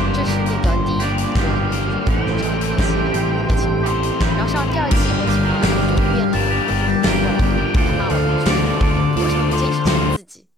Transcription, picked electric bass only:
0.00 0.22 G1 medium
0.27 0.57 G1 medium
0.64 1.24 G1 medium
1.35 1.96 G1 medium
2.08 2.37 A1 medium
2.43 2.73 A1 medium
2.79 3.09 A1 medium
3.14 3.44 A1 medium
3.50 4.10 A1 medium
4.21 4.81 A1 medium
4.92 5.16 G1 loud
5.27 5.51 G1 medium
5.63 6.11 G1 medium
6.35 6.58 G1 loud
6.71 6.94 G1 medium
7.05 7.29 G1 loud
7.39 7.63 G1 medium
7.75 7.99 D2 loud
8.10 8.34 D2 medium
8.46 8.70 D2 loud
8.80 9.05 D2 medium
9.16 9.64 D2 loud
9.85 10.17 D2 medium

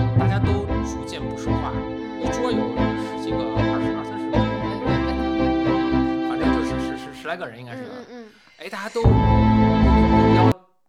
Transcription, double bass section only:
0.18 0.26 C2 soft
0.44 0.52 C2 soft
0.69 0.77 A1 soft
1.20 1.28 A1 soft
1.47 1.55 A1 soft
1.73 1.81 A1 soft
2.26 2.34 A1 soft
2.51 2.59 A1 soft
2.78 2.86 A1 soft
3.30 3.38 A1 soft
3.56 3.64 A1 medium
3.83 3.91 A1 soft
4.35 4.43 A1 medium
4.60 4.68 A1 soft
4.86 4.94 C2 medium
5.39 5.47 C2 soft
5.65 5.73 C2 medium
5.91 5.99 C2 soft
6.43 6.51 C2 soft
6.69 6.77 C2 soft
9.05 10.52 A1 medium

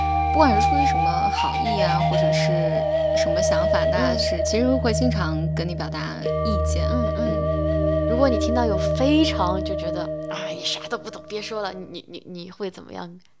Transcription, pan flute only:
0.00 1.38 G5 medium
1.37 1.55 A#5 medium
1.53 1.66 G5 medium
1.65 1.79 F5 medium
1.77 1.89 D#5 medium
1.88 2.01 G5 medium
1.99 2.14 F5 medium
2.12 5.03 D#5 medium
6.23 10.52 D#5 medium

